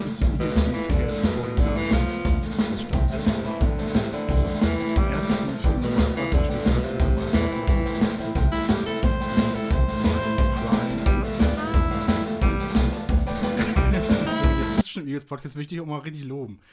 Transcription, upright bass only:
0.04 F1
0.22 G1
0.38 muted upright bass stroke
0.55 D2
0.90 E2
1.07 muted upright bass stroke
1.23 F2
1.41 muted upright bass stroke
1.57 G1
1.91 B1
2.25 D2
2.59 E2
2.76 F2
2.93 C2
3.10 muted upright bass stroke
3.27 G2
3.44 muted upright bass stroke
3.61 A2
3.78 muted upright bass stroke
3.95 A2
4.12 muted upright bass stroke
4.29 C2
4.63 E2
4.80 muted upright bass stroke
4.96 G2
5.14 muted upright bass stroke
5.31 A2
5.47 A2
5.64 G1
5.81 muted upright bass stroke
5.98 D2
6.32 E2
6.49 muted upright bass stroke
6.66 B1
7.00 C2
7.34 E2
7.51 muted upright bass stroke
7.67 G2
7.85 muted upright bass stroke
8.02 A2
8.19 A2
8.35 C2
8.70 G2
8.86 muted upright bass stroke
9.03 A2
9.20 muted upright bass stroke
9.37 A2
9.54 muted upright bass stroke
9.71 C2
9.88 muted upright bass stroke
10.05 E2
10.39 G2
10.56 muted upright bass stroke
10.72 A2
10.90 F#1
11.06 G1
11.40 D2
11.74 E2
11.91 muted upright bass stroke
12.08 F2
12.25 muted upright bass stroke
12.41 G1
12.59 muted upright bass stroke
12.75 B1
13.09 D2
13.43 E2
13.60 F2
13.76 C2
13.94 muted upright bass stroke
14.11 G2
14.27 muted upright bass stroke
14.43 A2
14.61 muted upright bass stroke
14.78 A2

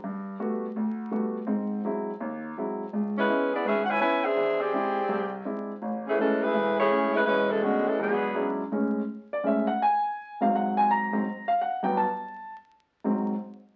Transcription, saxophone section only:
3.18 G#3 C#4 E4 B4
3.53 B3 E4 G#4 D5
3.66 C#4 G#4 B4 E5
3.84 F#5
3.89 E4 B4 C#5 G#5
4.00 E4 B4 C#5 G#5
4.24 D4 G#4 C5 E5
4.61 C4 G4 G#4 D5
6.07 E3 A3 C#4 G#4
6.20 E3 G#3 C#4 A4
6.43 A3 E4 G#4 B4
6.79 A3 E4 G#4 C#5
7.14 G#3 C#4 E4 B4
7.26 G#3 C#4 E4 B4
7.50 E3 G#3 C#4 A4
7.62 D3 G#3 B3 F#4
7.87 E3 G#3 C#4 A4
8.00 F#3 B3 D4 G#4

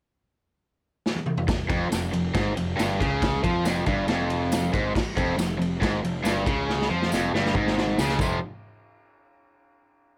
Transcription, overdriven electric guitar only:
1.49 muted overdriven electric guitar stroke
1.69 F2
1.90 F2
2.13 F2
2.35 G#2
2.56 F2
2.76 G2
3.00 C#3
3.44 F3
3.65 F2
3.87 G2
4.08 F2
4.73 G#2
4.96 muted overdriven electric guitar stroke
5.17 F2
5.38 F2
5.59 F2
5.81 G#2
6.03 F2
6.24 G2
6.46 C#3
6.90 F3
7.13 F2
7.34 G2
7.56 G#2
7.98 C#3
8.20 F2 C3 F3

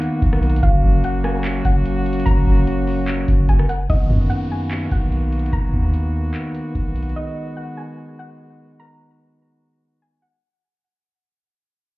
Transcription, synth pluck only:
0.63 F5
1.04 F#5
1.24 G#5
1.65 F#5
2.26 A#5
3.49 G#5
3.69 F#5
3.90 D#5
4.30 F#5
4.51 G#5
4.92 F#5
5.53 A#5
7.16 D#5
7.57 F#5
7.77 G#5
8.19 F#5
8.80 A#5
10.02 G#5
10.22 F#5

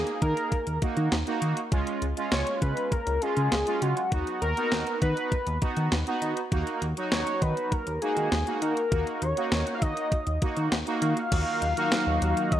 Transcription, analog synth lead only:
Already playing: G#4
0.22 A#4
2.32 C#5
2.62 B4
2.92 A#4
3.22 G#4
3.82 F#4
4.42 A#4
5.02 B4
7.12 C#5
7.42 B4
7.72 A#4
8.02 G#4
8.62 A#4
9.22 C#5
9.75 F5
9.82 D#5
11.02 F5
12.52 D#5

